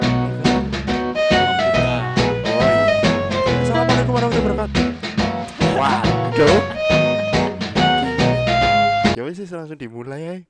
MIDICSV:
0, 0, Header, 1, 7, 480
1, 0, Start_track
1, 0, Key_signature, 5, "major"
1, 0, Tempo, 429492
1, 19, Time_signature, 4, 2, 24, 8
1, 10225, End_track
2, 0, Start_track
2, 0, Title_t, "Fiddle"
2, 0, Program_c, 0, 110
2, 1296, Note_on_c, 0, 75, 95
2, 1478, Note_on_c, 0, 78, 90
2, 1495, Note_off_c, 0, 75, 0
2, 1775, Note_on_c, 0, 76, 93
2, 1792, Note_off_c, 0, 78, 0
2, 1951, Note_on_c, 0, 75, 80
2, 1968, Note_off_c, 0, 76, 0
2, 2239, Note_off_c, 0, 75, 0
2, 2246, Note_on_c, 0, 66, 56
2, 2438, Note_on_c, 0, 71, 77
2, 2455, Note_off_c, 0, 66, 0
2, 2737, Note_off_c, 0, 71, 0
2, 2744, Note_on_c, 0, 75, 89
2, 2922, Note_on_c, 0, 76, 104
2, 2939, Note_off_c, 0, 75, 0
2, 3221, Note_on_c, 0, 75, 94
2, 3238, Note_off_c, 0, 76, 0
2, 3399, Note_on_c, 0, 73, 83
2, 3416, Note_off_c, 0, 75, 0
2, 3695, Note_off_c, 0, 73, 0
2, 3701, Note_on_c, 0, 72, 91
2, 3884, Note_on_c, 0, 71, 82
2, 3900, Note_off_c, 0, 72, 0
2, 4171, Note_off_c, 0, 71, 0
2, 4177, Note_on_c, 0, 64, 88
2, 4278, Note_off_c, 0, 64, 0
2, 7061, Note_on_c, 0, 70, 86
2, 7237, Note_on_c, 0, 73, 84
2, 7254, Note_off_c, 0, 70, 0
2, 7540, Note_off_c, 0, 73, 0
2, 7555, Note_on_c, 0, 75, 96
2, 8150, Note_off_c, 0, 75, 0
2, 8697, Note_on_c, 0, 78, 83
2, 8970, Note_off_c, 0, 78, 0
2, 8996, Note_on_c, 0, 70, 74
2, 9178, Note_on_c, 0, 75, 81
2, 9195, Note_off_c, 0, 70, 0
2, 9476, Note_on_c, 0, 77, 93
2, 9493, Note_off_c, 0, 75, 0
2, 10114, Note_off_c, 0, 77, 0
2, 10225, End_track
3, 0, Start_track
3, 0, Title_t, "Upright piano"
3, 0, Program_c, 1, 0
3, 0, Note_on_c, 1, 54, 66
3, 0, Note_on_c, 1, 59, 60
3, 0, Note_on_c, 1, 63, 63
3, 0, Note_on_c, 1, 66, 61
3, 0, Note_on_c, 1, 71, 73
3, 465, Note_off_c, 1, 54, 0
3, 465, Note_off_c, 1, 63, 0
3, 468, Note_off_c, 1, 59, 0
3, 468, Note_off_c, 1, 66, 0
3, 471, Note_off_c, 1, 71, 0
3, 10225, End_track
4, 0, Start_track
4, 0, Title_t, "Steel-string acoustic guitar"
4, 0, Program_c, 2, 25
4, 14, Note_on_c, 2, 47, 55
4, 16, Note_on_c, 2, 54, 59
4, 18, Note_on_c, 2, 59, 59
4, 24, Note_on_c, 2, 63, 59
4, 27, Note_on_c, 2, 66, 58
4, 263, Note_off_c, 2, 47, 0
4, 264, Note_off_c, 2, 54, 0
4, 265, Note_off_c, 2, 59, 0
4, 268, Note_off_c, 2, 63, 0
4, 269, Note_off_c, 2, 66, 0
4, 493, Note_on_c, 2, 47, 75
4, 494, Note_on_c, 2, 54, 82
4, 495, Note_on_c, 2, 63, 78
4, 497, Note_on_c, 2, 59, 80
4, 501, Note_on_c, 2, 66, 79
4, 627, Note_off_c, 2, 47, 0
4, 627, Note_off_c, 2, 54, 0
4, 628, Note_off_c, 2, 63, 0
4, 629, Note_off_c, 2, 59, 0
4, 631, Note_off_c, 2, 66, 0
4, 972, Note_on_c, 2, 54, 61
4, 973, Note_on_c, 2, 47, 57
4, 974, Note_on_c, 2, 59, 60
4, 977, Note_on_c, 2, 63, 65
4, 982, Note_on_c, 2, 66, 61
4, 1222, Note_off_c, 2, 54, 0
4, 1223, Note_off_c, 2, 47, 0
4, 1223, Note_off_c, 2, 59, 0
4, 1225, Note_off_c, 2, 63, 0
4, 1228, Note_off_c, 2, 66, 0
4, 1454, Note_on_c, 2, 47, 71
4, 1454, Note_on_c, 2, 54, 71
4, 1458, Note_on_c, 2, 66, 80
4, 1459, Note_on_c, 2, 63, 84
4, 1460, Note_on_c, 2, 59, 75
4, 1588, Note_off_c, 2, 47, 0
4, 1588, Note_off_c, 2, 54, 0
4, 1590, Note_off_c, 2, 63, 0
4, 1590, Note_off_c, 2, 66, 0
4, 1591, Note_off_c, 2, 59, 0
4, 1940, Note_on_c, 2, 52, 51
4, 1945, Note_on_c, 2, 59, 62
4, 1950, Note_on_c, 2, 63, 60
4, 1952, Note_on_c, 2, 68, 59
4, 2186, Note_off_c, 2, 52, 0
4, 2189, Note_off_c, 2, 59, 0
4, 2192, Note_off_c, 2, 63, 0
4, 2193, Note_off_c, 2, 68, 0
4, 2412, Note_on_c, 2, 52, 72
4, 2420, Note_on_c, 2, 59, 81
4, 2429, Note_on_c, 2, 63, 77
4, 2430, Note_on_c, 2, 68, 86
4, 2547, Note_off_c, 2, 52, 0
4, 2551, Note_off_c, 2, 59, 0
4, 2556, Note_off_c, 2, 63, 0
4, 2556, Note_off_c, 2, 68, 0
4, 2901, Note_on_c, 2, 59, 60
4, 2902, Note_on_c, 2, 52, 59
4, 2908, Note_on_c, 2, 63, 61
4, 2910, Note_on_c, 2, 68, 66
4, 3147, Note_off_c, 2, 59, 0
4, 3148, Note_off_c, 2, 52, 0
4, 3151, Note_off_c, 2, 63, 0
4, 3152, Note_off_c, 2, 68, 0
4, 3387, Note_on_c, 2, 52, 71
4, 3390, Note_on_c, 2, 59, 80
4, 3394, Note_on_c, 2, 68, 81
4, 3397, Note_on_c, 2, 63, 80
4, 3515, Note_off_c, 2, 52, 0
4, 3516, Note_off_c, 2, 59, 0
4, 3518, Note_off_c, 2, 68, 0
4, 3520, Note_off_c, 2, 63, 0
4, 3859, Note_on_c, 2, 52, 61
4, 3864, Note_on_c, 2, 59, 59
4, 3870, Note_on_c, 2, 61, 63
4, 3873, Note_on_c, 2, 68, 66
4, 4107, Note_off_c, 2, 52, 0
4, 4109, Note_off_c, 2, 59, 0
4, 4112, Note_off_c, 2, 61, 0
4, 4114, Note_off_c, 2, 68, 0
4, 4344, Note_on_c, 2, 52, 75
4, 4344, Note_on_c, 2, 59, 79
4, 4347, Note_on_c, 2, 61, 75
4, 4349, Note_on_c, 2, 68, 85
4, 4473, Note_off_c, 2, 52, 0
4, 4474, Note_off_c, 2, 59, 0
4, 4475, Note_off_c, 2, 61, 0
4, 4476, Note_off_c, 2, 68, 0
4, 4811, Note_on_c, 2, 52, 56
4, 4818, Note_on_c, 2, 59, 58
4, 4820, Note_on_c, 2, 61, 59
4, 4823, Note_on_c, 2, 68, 59
4, 5063, Note_off_c, 2, 52, 0
4, 5066, Note_off_c, 2, 59, 0
4, 5067, Note_off_c, 2, 61, 0
4, 5069, Note_off_c, 2, 68, 0
4, 5308, Note_on_c, 2, 52, 75
4, 5314, Note_on_c, 2, 59, 83
4, 5316, Note_on_c, 2, 61, 70
4, 5318, Note_on_c, 2, 68, 86
4, 5436, Note_off_c, 2, 52, 0
4, 5439, Note_off_c, 2, 59, 0
4, 5440, Note_off_c, 2, 61, 0
4, 5441, Note_off_c, 2, 68, 0
4, 5793, Note_on_c, 2, 49, 56
4, 5797, Note_on_c, 2, 58, 57
4, 5798, Note_on_c, 2, 52, 62
4, 5800, Note_on_c, 2, 61, 60
4, 5806, Note_on_c, 2, 66, 58
4, 6034, Note_off_c, 2, 49, 0
4, 6036, Note_off_c, 2, 52, 0
4, 6036, Note_off_c, 2, 58, 0
4, 6038, Note_off_c, 2, 61, 0
4, 6041, Note_off_c, 2, 66, 0
4, 6266, Note_on_c, 2, 49, 73
4, 6267, Note_on_c, 2, 52, 83
4, 6274, Note_on_c, 2, 61, 82
4, 6276, Note_on_c, 2, 58, 78
4, 6278, Note_on_c, 2, 66, 84
4, 6395, Note_off_c, 2, 49, 0
4, 6396, Note_off_c, 2, 52, 0
4, 6399, Note_off_c, 2, 61, 0
4, 6400, Note_off_c, 2, 58, 0
4, 6401, Note_off_c, 2, 66, 0
4, 6751, Note_on_c, 2, 49, 57
4, 6752, Note_on_c, 2, 52, 56
4, 6755, Note_on_c, 2, 58, 58
4, 6757, Note_on_c, 2, 61, 66
4, 6761, Note_on_c, 2, 66, 69
4, 6993, Note_off_c, 2, 49, 0
4, 6994, Note_off_c, 2, 52, 0
4, 6995, Note_off_c, 2, 58, 0
4, 6996, Note_off_c, 2, 61, 0
4, 6998, Note_off_c, 2, 66, 0
4, 7224, Note_on_c, 2, 49, 72
4, 7229, Note_on_c, 2, 52, 71
4, 7229, Note_on_c, 2, 58, 68
4, 7233, Note_on_c, 2, 61, 78
4, 7233, Note_on_c, 2, 66, 76
4, 7354, Note_off_c, 2, 49, 0
4, 7356, Note_off_c, 2, 58, 0
4, 7357, Note_off_c, 2, 52, 0
4, 7358, Note_off_c, 2, 61, 0
4, 7359, Note_off_c, 2, 66, 0
4, 7709, Note_on_c, 2, 51, 59
4, 7714, Note_on_c, 2, 54, 53
4, 7716, Note_on_c, 2, 59, 59
4, 7721, Note_on_c, 2, 63, 60
4, 7722, Note_on_c, 2, 68, 55
4, 7952, Note_off_c, 2, 51, 0
4, 7955, Note_off_c, 2, 54, 0
4, 7956, Note_off_c, 2, 59, 0
4, 7958, Note_off_c, 2, 63, 0
4, 7959, Note_off_c, 2, 68, 0
4, 8188, Note_on_c, 2, 51, 70
4, 8192, Note_on_c, 2, 54, 82
4, 8196, Note_on_c, 2, 68, 91
4, 8197, Note_on_c, 2, 59, 83
4, 8198, Note_on_c, 2, 63, 81
4, 8316, Note_off_c, 2, 51, 0
4, 8318, Note_off_c, 2, 54, 0
4, 8320, Note_off_c, 2, 59, 0
4, 8320, Note_off_c, 2, 68, 0
4, 8321, Note_off_c, 2, 63, 0
4, 8663, Note_on_c, 2, 51, 52
4, 8665, Note_on_c, 2, 54, 64
4, 8665, Note_on_c, 2, 59, 63
4, 8672, Note_on_c, 2, 63, 60
4, 8675, Note_on_c, 2, 68, 59
4, 8909, Note_off_c, 2, 51, 0
4, 8910, Note_off_c, 2, 54, 0
4, 8910, Note_off_c, 2, 59, 0
4, 8913, Note_off_c, 2, 63, 0
4, 8915, Note_off_c, 2, 68, 0
4, 9143, Note_on_c, 2, 51, 71
4, 9144, Note_on_c, 2, 54, 69
4, 9150, Note_on_c, 2, 59, 82
4, 9154, Note_on_c, 2, 68, 77
4, 9156, Note_on_c, 2, 63, 78
4, 9273, Note_off_c, 2, 51, 0
4, 9274, Note_off_c, 2, 54, 0
4, 9277, Note_off_c, 2, 59, 0
4, 9279, Note_off_c, 2, 68, 0
4, 9280, Note_off_c, 2, 63, 0
4, 9620, Note_on_c, 2, 49, 54
4, 9622, Note_on_c, 2, 56, 57
4, 9624, Note_on_c, 2, 61, 53
4, 9626, Note_on_c, 2, 65, 62
4, 9627, Note_on_c, 2, 68, 60
4, 9867, Note_off_c, 2, 49, 0
4, 9868, Note_off_c, 2, 56, 0
4, 9869, Note_off_c, 2, 61, 0
4, 9870, Note_off_c, 2, 65, 0
4, 9871, Note_off_c, 2, 68, 0
4, 10097, Note_on_c, 2, 49, 80
4, 10108, Note_on_c, 2, 56, 76
4, 10111, Note_on_c, 2, 61, 80
4, 10111, Note_on_c, 2, 65, 88
4, 10116, Note_on_c, 2, 68, 83
4, 10225, Note_off_c, 2, 49, 0
4, 10225, Note_off_c, 2, 56, 0
4, 10225, Note_off_c, 2, 61, 0
4, 10225, Note_off_c, 2, 65, 0
4, 10225, Note_off_c, 2, 68, 0
4, 10225, End_track
5, 0, Start_track
5, 0, Title_t, "Upright bass"
5, 0, Program_c, 3, 32
5, 18, Note_on_c, 3, 35, 81
5, 485, Note_off_c, 3, 35, 0
5, 501, Note_on_c, 3, 37, 86
5, 966, Note_off_c, 3, 37, 0
5, 980, Note_on_c, 3, 39, 82
5, 1269, Note_off_c, 3, 39, 0
5, 1462, Note_on_c, 3, 42, 93
5, 1927, Note_off_c, 3, 42, 0
5, 1939, Note_on_c, 3, 35, 77
5, 2406, Note_off_c, 3, 35, 0
5, 2421, Note_on_c, 3, 34, 95
5, 2710, Note_off_c, 3, 34, 0
5, 2906, Note_on_c, 3, 32, 84
5, 3370, Note_off_c, 3, 32, 0
5, 3382, Note_on_c, 3, 30, 96
5, 3848, Note_off_c, 3, 30, 0
5, 3867, Note_on_c, 3, 28, 85
5, 4331, Note_off_c, 3, 28, 0
5, 4347, Note_on_c, 3, 35, 90
5, 4811, Note_off_c, 3, 35, 0
5, 4821, Note_on_c, 3, 37, 82
5, 5288, Note_off_c, 3, 37, 0
5, 5306, Note_on_c, 3, 40, 88
5, 5771, Note_off_c, 3, 40, 0
5, 5785, Note_on_c, 3, 42, 81
5, 6073, Note_off_c, 3, 42, 0
5, 6260, Note_on_c, 3, 44, 85
5, 6727, Note_off_c, 3, 44, 0
5, 6746, Note_on_c, 3, 46, 84
5, 7210, Note_off_c, 3, 46, 0
5, 7227, Note_on_c, 3, 42, 89
5, 7514, Note_off_c, 3, 42, 0
5, 7702, Note_on_c, 3, 44, 78
5, 8168, Note_off_c, 3, 44, 0
5, 8189, Note_on_c, 3, 42, 92
5, 8652, Note_off_c, 3, 42, 0
5, 8668, Note_on_c, 3, 39, 86
5, 9131, Note_off_c, 3, 39, 0
5, 9142, Note_on_c, 3, 35, 89
5, 9608, Note_off_c, 3, 35, 0
5, 9625, Note_on_c, 3, 32, 83
5, 10090, Note_off_c, 3, 32, 0
5, 10106, Note_on_c, 3, 30, 90
5, 10225, Note_off_c, 3, 30, 0
5, 10225, End_track
6, 0, Start_track
6, 0, Title_t, "Muted upright bass strokes"
6, 1291, Note_on_c, 9, 29, 38
6, 1402, Note_off_c, 9, 29, 0
6, 2739, Note_on_c, 9, 29, 39
6, 2851, Note_off_c, 9, 29, 0
6, 6103, Note_on_c, 9, 29, 40
6, 6215, Note_off_c, 9, 29, 0
6, 7538, Note_on_c, 9, 29, 41
6, 7649, Note_off_c, 9, 29, 0
6, 10225, End_track
7, 0, Start_track
7, 0, Title_t, "Drums"
7, 18, Note_on_c, 9, 36, 25
7, 19, Note_on_c, 9, 25, 53
7, 19, Note_on_c, 9, 38, 45
7, 130, Note_off_c, 9, 36, 0
7, 131, Note_off_c, 9, 38, 0
7, 500, Note_on_c, 9, 36, 19
7, 501, Note_on_c, 9, 38, 61
7, 501, Note_on_c, 9, 44, 58
7, 612, Note_off_c, 9, 36, 0
7, 613, Note_off_c, 9, 38, 0
7, 613, Note_off_c, 9, 44, 0
7, 810, Note_on_c, 9, 38, 41
7, 921, Note_off_c, 9, 38, 0
7, 981, Note_on_c, 9, 36, 23
7, 984, Note_off_c, 9, 25, 0
7, 984, Note_on_c, 9, 25, 47
7, 984, Note_on_c, 9, 38, 47
7, 1093, Note_off_c, 9, 36, 0
7, 1096, Note_off_c, 9, 38, 0
7, 1462, Note_on_c, 9, 36, 18
7, 1462, Note_on_c, 9, 38, 58
7, 1462, Note_on_c, 9, 44, 52
7, 1573, Note_off_c, 9, 36, 0
7, 1574, Note_off_c, 9, 38, 0
7, 1574, Note_off_c, 9, 44, 0
7, 1771, Note_on_c, 9, 38, 40
7, 1882, Note_off_c, 9, 38, 0
7, 1939, Note_off_c, 9, 25, 0
7, 1939, Note_on_c, 9, 25, 45
7, 1939, Note_on_c, 9, 38, 47
7, 1942, Note_on_c, 9, 36, 23
7, 2051, Note_off_c, 9, 38, 0
7, 2054, Note_off_c, 9, 36, 0
7, 2422, Note_on_c, 9, 38, 61
7, 2422, Note_on_c, 9, 44, 52
7, 2423, Note_on_c, 9, 36, 21
7, 2534, Note_off_c, 9, 38, 0
7, 2534, Note_off_c, 9, 44, 0
7, 2535, Note_off_c, 9, 36, 0
7, 2736, Note_on_c, 9, 38, 39
7, 2848, Note_off_c, 9, 38, 0
7, 2904, Note_on_c, 9, 36, 21
7, 2906, Note_off_c, 9, 25, 0
7, 2906, Note_on_c, 9, 25, 49
7, 2906, Note_on_c, 9, 38, 50
7, 3016, Note_off_c, 9, 36, 0
7, 3018, Note_off_c, 9, 38, 0
7, 3384, Note_on_c, 9, 36, 21
7, 3386, Note_on_c, 9, 38, 59
7, 3386, Note_on_c, 9, 44, 55
7, 3496, Note_off_c, 9, 36, 0
7, 3498, Note_off_c, 9, 38, 0
7, 3498, Note_off_c, 9, 44, 0
7, 3693, Note_on_c, 9, 38, 40
7, 3805, Note_off_c, 9, 38, 0
7, 3864, Note_on_c, 9, 36, 22
7, 3867, Note_off_c, 9, 25, 0
7, 3867, Note_on_c, 9, 25, 51
7, 3867, Note_on_c, 9, 38, 47
7, 3976, Note_off_c, 9, 36, 0
7, 3978, Note_off_c, 9, 38, 0
7, 4344, Note_on_c, 9, 36, 22
7, 4346, Note_on_c, 9, 38, 64
7, 4346, Note_on_c, 9, 44, 59
7, 4456, Note_off_c, 9, 36, 0
7, 4458, Note_off_c, 9, 38, 0
7, 4458, Note_off_c, 9, 44, 0
7, 4651, Note_on_c, 9, 38, 42
7, 4763, Note_off_c, 9, 38, 0
7, 4822, Note_off_c, 9, 25, 0
7, 4822, Note_on_c, 9, 25, 48
7, 4822, Note_on_c, 9, 38, 48
7, 4824, Note_on_c, 9, 36, 25
7, 4934, Note_off_c, 9, 38, 0
7, 4935, Note_off_c, 9, 36, 0
7, 5304, Note_on_c, 9, 36, 23
7, 5305, Note_on_c, 9, 38, 59
7, 5305, Note_on_c, 9, 44, 58
7, 5416, Note_off_c, 9, 36, 0
7, 5416, Note_off_c, 9, 38, 0
7, 5416, Note_off_c, 9, 44, 0
7, 5620, Note_on_c, 9, 38, 40
7, 5732, Note_off_c, 9, 38, 0
7, 5783, Note_off_c, 9, 25, 0
7, 5783, Note_on_c, 9, 25, 53
7, 5783, Note_on_c, 9, 38, 45
7, 5784, Note_on_c, 9, 36, 25
7, 5894, Note_off_c, 9, 38, 0
7, 5896, Note_off_c, 9, 36, 0
7, 6264, Note_on_c, 9, 36, 20
7, 6264, Note_on_c, 9, 38, 64
7, 6264, Note_on_c, 9, 44, 59
7, 6376, Note_off_c, 9, 36, 0
7, 6376, Note_off_c, 9, 38, 0
7, 6376, Note_off_c, 9, 44, 0
7, 6578, Note_on_c, 9, 38, 43
7, 6690, Note_off_c, 9, 38, 0
7, 6745, Note_on_c, 9, 36, 28
7, 6751, Note_off_c, 9, 25, 0
7, 6751, Note_on_c, 9, 25, 53
7, 6751, Note_on_c, 9, 38, 50
7, 6857, Note_off_c, 9, 36, 0
7, 6863, Note_off_c, 9, 38, 0
7, 7227, Note_on_c, 9, 36, 21
7, 7229, Note_on_c, 9, 38, 61
7, 7229, Note_on_c, 9, 44, 63
7, 7338, Note_off_c, 9, 36, 0
7, 7341, Note_off_c, 9, 38, 0
7, 7341, Note_off_c, 9, 44, 0
7, 7706, Note_on_c, 9, 36, 22
7, 7709, Note_off_c, 9, 25, 0
7, 7709, Note_on_c, 9, 25, 47
7, 7709, Note_on_c, 9, 38, 47
7, 7817, Note_off_c, 9, 36, 0
7, 7821, Note_off_c, 9, 38, 0
7, 8187, Note_on_c, 9, 36, 24
7, 8190, Note_on_c, 9, 38, 60
7, 8190, Note_on_c, 9, 44, 51
7, 8299, Note_off_c, 9, 36, 0
7, 8302, Note_off_c, 9, 38, 0
7, 8302, Note_off_c, 9, 44, 0
7, 8500, Note_on_c, 9, 38, 41
7, 8612, Note_off_c, 9, 38, 0
7, 8666, Note_on_c, 9, 36, 26
7, 8671, Note_off_c, 9, 25, 0
7, 8671, Note_on_c, 9, 25, 47
7, 8671, Note_on_c, 9, 38, 49
7, 8778, Note_off_c, 9, 36, 0
7, 8783, Note_off_c, 9, 38, 0
7, 9145, Note_on_c, 9, 36, 22
7, 9148, Note_on_c, 9, 38, 59
7, 9148, Note_on_c, 9, 44, 53
7, 9257, Note_off_c, 9, 36, 0
7, 9260, Note_off_c, 9, 38, 0
7, 9260, Note_off_c, 9, 44, 0
7, 9463, Note_on_c, 9, 38, 43
7, 9575, Note_off_c, 9, 38, 0
7, 9627, Note_on_c, 9, 36, 28
7, 9633, Note_off_c, 9, 25, 0
7, 9633, Note_on_c, 9, 25, 51
7, 9633, Note_on_c, 9, 38, 47
7, 9739, Note_off_c, 9, 36, 0
7, 9745, Note_off_c, 9, 38, 0
7, 10105, Note_on_c, 9, 36, 25
7, 10110, Note_on_c, 9, 38, 67
7, 10110, Note_on_c, 9, 44, 64
7, 10217, Note_off_c, 9, 36, 0
7, 10221, Note_off_c, 9, 38, 0
7, 10221, Note_off_c, 9, 44, 0
7, 10225, Note_off_c, 9, 25, 0
7, 10225, End_track
0, 0, End_of_file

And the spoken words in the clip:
Reveal iku apa? Membuka. Oh iya ya. Oke. Assalamualaikum warahmatullahi wabarakatuh. Waduh. Iki. Ya wis wis, langsung dimulai ya.